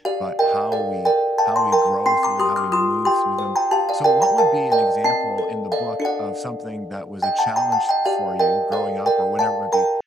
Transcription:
\new Staff \with { instrumentName = "Music box" } { \time 6/8 \key g \minor \tempo 4. = 60 << { <d'' f''>8 <ees'' g''>8 <d'' f''>8 <d'' g''>8 <f'' a''>16 <a'' c'''>16 <g'' bes''>8 | <g'' c'''>16 <bes'' d'''>16 <c''' ees'''>16 <d''' f'''>16 <c''' ees'''>8 <g'' c'''>8. <g'' bes''>16 <f'' a''>16 <d'' f''>16 | <d'' g''>16 <g'' bes''>16 <f'' a''>8 <ees'' g''>8 <ees'' a''>4 <d'' f''>8 | <d'' fis''>4. r16 <ees'' g''>16 <fis'' a''>16 <g'' bes''>16 <fis'' a''>16 <ees'' g''>16 |
<d'' f''>8 <ees'' g''>8 <d'' f''>8 <d'' g''>8 <f'' a''>8 <g'' bes''>8 | } \\ { g'8 bes'8 a'8 bes'8 g''8 bes'8 | c'8 g'8 f'8 g'8 c''8 g'8 | bes'8 bes'8 <bes' d''>8 c'8 a'8 <a' ees''>8 | <d' a'>2. |
g'8 bes'8 a'8 bes'8 d''8 bes'8 | } >> }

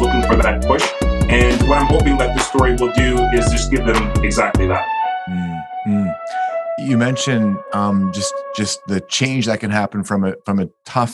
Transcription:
<<
  \new Staff \with { instrumentName = "Violin section" } { \time 4/4 \key fis \minor \tempo 4 = 153 fis''8 e''8 r8 d''8 cis''4. cis''8 | a''8. fis''4.~ fis''16 fis''8 e''4 | fis''8 e''8 r8 d''8 cis''4. cis''8 | a''8. fis''4.~ fis''16 fis''8 e''4 |
fis''8 e''8 r8 d''8 cis''4. cis''8 | cis''2. r4 | r1 | }
  \new Staff \with { instrumentName = "808-style bass" } { \clef bass \time 4/4 \key fis \minor b,,8. b,,8. d,16 r8. b,,8 b,,8 r8 | fis,,8. fis,,16 fis,,4 r8 fis,,8 r8 fis,,8~ | fis,,8. fis,,4.~ fis,,16 fis,,8 r8 fis,8 | r1 |
r1 | r1 | r1 | }
  \new DrumStaff \with { instrumentName = "Drums" } \drummode { \time 4/4 hh8 <hh ss>16 bd16 hh8 hh8 <hc hh>8 <hh bd>8 <hh bd>16 bd16 <hh bd>16 sn16 | <hh bd>8 hh16 bd16 <hh bd>8 hh8 <hc hh>8 <hh bd>8 hh8 <hh bd>8 | hh8 hh16 bd16 hh8 hh8 <hc hh>8 <hh bd>8 hh8 <hh bd>8 | r4 r4 r4 r4 |
r4 r4 r4 r4 | r4 r4 r4 r4 | r4 r4 r4 r4 | }
>>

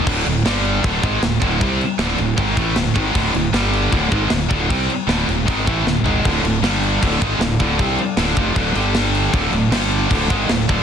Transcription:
<<
  \new Staff \with { instrumentName = "Pipe organ" } { \time 4/4 \key d \phrygian \tempo 4 = 155 << { r1 | r1 | r1 | r1 |
<d d' f'>4 <g a' g''>4 <d'' f''>2~ | <d'' f''>2~ <d'' f''>8 <g g''>4. | <d'' f''>4 <g g''>4 <d'' f''>2 | } \\ { r1 | r1 | r1 | r1 |
a4 r4 a'2~ | a'2~ a'8 d'4.~ | d'2 a'2 | } >> }
  \new Staff \with { instrumentName = "Distorted electric guitar" } { \clef bass \time 4/4 \key d \phrygian <d, a, d>8 <d, a,>8 <g, d g>4 <d, a, d>8 <gis, ees gis>8 <d, a,>8 <d, a, d>8 | <c g c'>8 r8 <d, a, d>8 <d, a,>8 <gis, ees gis>8 <a, e a>8 <d, a,>8 <gis, ees gis>8 | <d, a, d>8 <d, a,>8 <g, d g>4 <d, a, d>8 <gis, ees gis>8 <d, a,>8 <d, a, d>8 | <c g c'>8 r8 <d, a, d>8 <d, a,>8 <gis, ees gis>8 <a, e a>8 <d, a,>8 <gis, ees gis>8 |
<d, a, d>8 <d, a,>8 <g, d g>4 <d, a, d>8 <gis, ees gis>8 <d, a,>8 <d, a, d>8 | <c g c'>8 r8 <d, a, d>8 <f, c f>8 <d, a, d>8 <g, d g>4. | <d, a, d>8 <d, a,>8 <g, d g>4 <d, a, d>8 <gis, ees gis>8 <d, a,>8 <d, a, d>8 | }
  \new Staff \with { instrumentName = "Distorted electric guitar" } { \clef bass \time 4/4 \key d \phrygian <d, a, d>8 <d, a,>8 <g, d g>4 <d, a, d>8 <gis, ees gis>8 <d, a,>8 <d, a, d>8 | <c g c'>8 r8 <d, a, d>8 <d, a,>8 <gis, ees gis>8 <a, e a>8 <d, a,>8 <gis, ees gis>8 | <d, a, d>8 <d, a,>8 <g, d g>4 <d, a, d>8 <gis, ees gis>8 <d, a,>8 <d, a, d>8 | <c g c'>8 r8 <d, a, d>8 <d, a,>8 <gis, ees gis>8 <a, e a>8 <d, a,>8 <gis, ees gis>8 |
<d, a, d>8 <d, a,>8 <g, d g>4 <d, a, d>8 <gis, gis>8 <d, a,>8 <d, a, d>8 | <c g c'>8 r8 <d, a, d>8 <f, c f>8 <d, a, d>8 <g, d g>4. | <d, a, d>8 <d, a,>8 <g, d g>4 <d, a, d>8 <gis, ees gis>8 <d, a,>8 <d, a, d>8 | }
  \new Staff \with { instrumentName = "Distorted electric guitar" } { \clef bass \time 4/4 \key d \phrygian <d, a, d>8 <d, a,>8 <g, d g>4 <d, a, d>8 <gis, ees gis>8 <d, a,>8 <d, a, d>8 | <c g c'>8 r8 <d, a, d>8 <d, a,>8 <gis, ees gis>8 <a, e a>8 <d, a,>8 <gis, ees gis>8 | <d, a, d>8 <d, a,>8 <g, d g>4 <d, a, d>8 <gis, ees gis>8 <d, a,>8 <d, a, d>8 | <c g c'>8 r8 <d, a, d>8 <d, a,>8 <gis, ees gis>8 <a, e a>8 <d, a,>8 <gis, ees gis>8 |
<d, a, d>8 <d, a,>8 <g, d g>4 <d, a, d>8 <gis, ees gis>8 <d, a,>8 <d, a, d>8 | <c g c'>8 r8 <d, a, d>8 <f, c f>8 <d, a, d>8 <g, d g>4. | <d, a, d>8 <d, a,>8 <g, d g>4 <d, a, d>8 <gis, ees gis>8 <d, a,>8 <d, a, d>8 | }
  \new Staff \with { instrumentName = "Fingered electric bass" } { \clef bass \time 4/4 \key d \phrygian d,,8 d,,8 g,,4 d,,8 gis,,8 d,,8 d,,8 | c,8 r8 d,,8 d,,8 gis,,8 a,,8 d,,8 gis,,8 | d,,8 d,,8 g,,4 d,,8 gis,,8 d,,8 d,,8 | c,8 r8 d,,8 d,,8 gis,,8 a,,8 d,,8 gis,,8 |
d,,8 d,,8 g,,4 d,,8 gis,,8 d,,8 d,,8 | c,8 r8 d,,8 f,,8 d,,8 g,,4. | d,,8 d,,8 g,,4 d,,8 gis,,8 d,,8 d,,8 | }
  \new DrumStaff \with { instrumentName = "Drums" } \drummode { \time 4/4 <cymc bd>8 cymc8 <cymc sn>8 cymc8 <cymc bd>8 <cymc bd>8 <cymc sn>8 <cymc bd>8 | <cymc bd>8 cymc8 <cymc sn>8 cymc8 <cymc bd>8 <cymc bd>8 <cymc sn>8 <cymc bd>8 | <cymc bd>8 cymc8 <cymc sn>8 cymc8 <cymc bd>8 <cymc bd>8 <cymc sn>8 <cymc bd>8 | <cymc bd>8 cymc8 <cymc sn>8 cymc8 <cymc bd>8 <cymc bd>8 sn8 tomfh8 |
<cymc bd>8 cymc8 <cymc sn>8 cymc8 <cymc bd>8 <cymc bd>8 <cymc sn>8 <cymc bd>8 | <cymc bd>8 cymc8 <cymc sn>8 <cymc bd>8 <cymc bd>8 cymc8 <cymc sn>8 cymc8 | <cymc bd>8 cymc8 <cymc sn>8 cymc8 <cymc bd>8 <cymc bd>8 <cymc sn>8 <cymc bd>8 | }
>>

